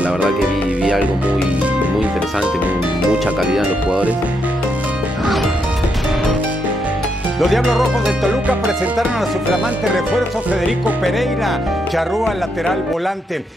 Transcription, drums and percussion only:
0.02 high bongo soft
0.21 high bongo medium
0.21 short guiro medium
0.41 high bongo soft
0.41 short guiro medium
0.62 high bongo medium
0.62 long guiro medium
0.82 high bongo soft
1.01 high bongo medium
1.01 low bongo medium
1.01 short guiro medium
1.21 short guiro medium
1.42 high bongo medium
1.42 long guiro medium
1.82 high bongo medium
1.82 short guiro medium
2.02 short guiro medium
2.22 high bongo medium
2.22 long guiro medium
2.62 high bongo medium
2.62 low bongo medium
2.62 short guiro medium
2.83 short guiro medium
3.02 high bongo medium
3.02 long guiro medium
3.22 high bongo soft
3.42 high bongo medium
3.42 short guiro medium
3.62 high bongo soft
3.62 short guiro medium
3.82 high bongo medium
3.82 long guiro medium
4.02 high bongo soft
4.22 high bongo medium
4.22 low bongo medium
4.22 short guiro medium
4.43 short guiro medium
4.63 high bongo medium
4.63 long guiro medium
5.03 high bongo medium
5.03 short guiro medium
5.24 short guiro medium
5.44 high bongo medium
5.44 long guiro medium
5.84 high bongo medium
5.84 low bongo medium
5.84 short guiro medium
6.04 short guiro medium
6.24 high bongo medium
6.24 long guiro medium
6.44 high bongo soft
6.64 high bongo medium
6.64 short guiro medium
6.84 high bongo soft
6.84 short guiro medium
7.04 high bongo medium
7.04 long guiro medium
7.25 high bongo soft
7.44 high bongo medium
7.44 low bongo medium
7.44 short guiro medium
7.64 short guiro medium
7.84 high bongo medium
7.84 long guiro medium
8.24 high bongo medium
8.24 short guiro medium
8.44 short guiro medium
8.64 high bongo medium
8.64 long guiro medium
9.05 high bongo medium
9.05 low bongo medium
9.05 short guiro medium
9.25 short guiro medium
9.45 high bongo medium
9.45 long guiro medium
9.66 high bongo soft
9.85 high bongo medium
9.85 short guiro medium
10.06 high bongo soft
10.06 short guiro medium
10.26 high bongo medium
10.26 long guiro medium
10.46 high bongo soft
10.66 high bongo medium
10.66 low bongo medium
10.66 short guiro medium
10.86 high bongo medium
10.86 short guiro medium
11.06 high bongo medium
11.47 high bongo medium
11.87 high bongo medium
12.27 high bongo medium
12.27 low bongo medium
12.67 high bongo medium
12.87 high bongo soft

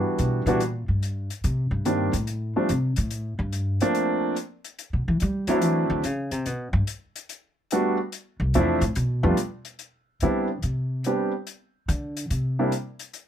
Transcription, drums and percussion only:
0.19 closed hi-hat soft
0.47 closed hi-hat soft
0.60 closed hi-hat soft
1.03 closed hi-hat soft
1.30 closed hi-hat soft
1.44 closed hi-hat soft
1.85 closed hi-hat soft
2.13 closed hi-hat soft
2.27 closed hi-hat soft
2.69 closed hi-hat soft
2.96 closed hi-hat soft
3.11 closed hi-hat soft
3.53 closed hi-hat soft
3.81 closed hi-hat soft
3.95 closed hi-hat soft
4.36 closed hi-hat soft
4.65 closed hi-hat soft
4.79 closed hi-hat soft
5.20 closed hi-hat soft
5.47 closed hi-hat soft
5.62 closed hi-hat soft
6.04 closed hi-hat soft
6.31 closed hi-hat soft
6.46 closed hi-hat soft
6.87 closed hi-hat soft
7.16 closed hi-hat soft
7.29 closed hi-hat soft
7.71 closed hi-hat soft
8.12 closed hi-hat soft
8.54 closed hi-hat soft
8.81 closed hi-hat soft
8.95 closed hi-hat soft
9.37 closed hi-hat soft
9.65 closed hi-hat soft
9.79 closed hi-hat soft
10.20 closed hi-hat soft
10.62 closed hi-hat soft
11.04 closed hi-hat soft
11.47 closed hi-hat soft
11.89 closed hi-hat soft
12.17 closed hi-hat soft
12.30 closed hi-hat soft
12.72 closed hi-hat soft
12.99 closed hi-hat soft
13.13 closed hi-hat soft

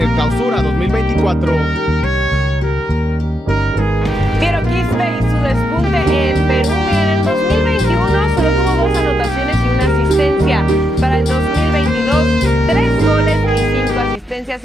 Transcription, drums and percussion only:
6.07 tambourine soft
6.35 tambourine soft
6.64 tambourine medium
6.93 tambourine soft
7.23 tambourine soft
7.50 tambourine soft
7.79 tambourine medium
8.07 tambourine soft
8.37 tambourine soft
8.66 tambourine soft
8.94 tambourine medium
9.24 tambourine soft
9.53 tambourine soft
9.81 tambourine soft
10.11 tambourine medium
10.39 tambourine soft
10.68 tambourine soft
10.97 tambourine soft
11.26 tambourine medium
11.54 tambourine medium
11.84 tambourine soft
12.11 tambourine soft
12.41 tambourine medium
12.70 tambourine soft
12.99 tambourine soft
13.28 tambourine soft
13.57 tambourine medium
13.87 tambourine medium

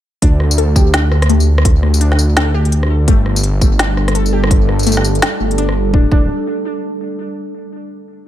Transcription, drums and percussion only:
0.22 kick loud
0.22 closed hi-hat medium
0.40 cross-stick soft
0.51 tambourine medium
0.58 closed hi-hat medium
0.76 kick loud
0.76 tambourine medium
0.94 snare loud
0.94 closed hi-hat medium
1.12 cross-stick medium
1.22 cross-stick medium
1.22 closed hi-hat soft
1.30 closed hi-hat medium
1.40 tambourine soft
1.58 cross-stick medium
1.65 kick loud
1.65 closed hi-hat medium
1.83 cross-stick soft
1.94 tambourine medium
2.01 closed hi-hat medium
2.12 snare soft
2.19 tambourine medium
2.37 snare loud
2.37 closed hi-hat medium
2.65 closed hi-hat soft
2.72 closed hi-hat medium
2.83 cross-stick medium
3.08 kick loud
3.08 closed hi-hat medium
3.26 cross-stick soft
3.36 tambourine medium
3.44 closed hi-hat medium
3.61 kick loud
3.61 tambourine medium
3.79 snare loud
3.79 closed hi-hat medium
3.97 cross-stick medium
4.08 cross-stick medium
4.08 closed hi-hat soft
4.15 closed hi-hat medium
4.26 tambourine soft
4.44 cross-stick medium
4.51 kick loud
4.51 closed hi-hat medium
4.69 cross-stick soft
4.79 closed hi-hat soft
4.79 tambourine soft
4.83 closed hi-hat medium
4.83 tambourine soft
4.87 tambourine soft
4.92 tambourine medium
4.97 snare soft
5.04 tambourine medium
5.15 closed hi-hat soft
5.22 snare loud
5.22 closed hi-hat medium
5.51 closed hi-hat soft
5.58 closed hi-hat medium
5.69 cross-stick medium
5.94 kick loud
6.12 kick loud

